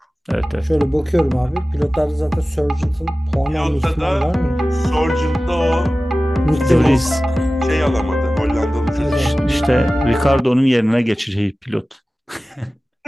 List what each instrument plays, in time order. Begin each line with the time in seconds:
0.31 analog synth bass D2, kick
0.43 low woodblock
0.81 kick, low woodblock
1.19 low woodblock
1.31 kick
1.56 low woodblock
1.82 kick
1.94 low woodblock
2.32 analog synth bass D2, kick, low woodblock
2.70 low woodblock
2.83 kick
3.08 low woodblock
3.33 kick
3.46 low woodblock
3.83 kick, low woodblock
4.21 low woodblock
4.34 analog synth bass D2, grand piano B3, kick
4.59 grand piano G4, low woodblock
4.85 grand piano B3, kick
4.97 low woodblock
5.10 grand piano B4
5.35 grand piano B3, kick, low woodblock
5.60 grand piano D5
5.72 low woodblock
5.85 grand piano B3, kick
6.11 grand piano G4, low woodblock
6.35 analog synth bass D2, grand piano C4, kick
6.48 low woodblock
6.61 grand piano C5
6.86 grand piano C4, kick, low woodblock
7.11 grand piano E5
7.24 low woodblock
7.36 grand piano C4, kick
7.61 grand piano G4, low woodblock
7.87 grand piano C4, kick
7.99 low woodblock
8.12 grand piano C5
8.37 analog synth bass D2, analog synth pad D3, grand piano D4, kick
8.50 low woodblock
8.59 analog synth pad D4, grand piano A4
8.87 grand piano D4, kick, low woodblock
9.12 grand piano D5
9.25 analog synth pad A4 F5, low woodblock
9.38 grand piano D4, kick
9.63 grand piano F5, low woodblock
9.88 grand piano D4, kick
10.01 low woodblock
10.14 grand piano A4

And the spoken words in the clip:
Evet evet. Şöyle bakıyorum abi. Pilotlarda zaten Sargent'ın puan alma Pilotta ihtimali var mı ya? Sargent'da o Nick bizim de o Vries. Vries şey alamadı. Hollandalı Evet çocuk. evet. işte Ricardo'nun yerine geçecek pilot.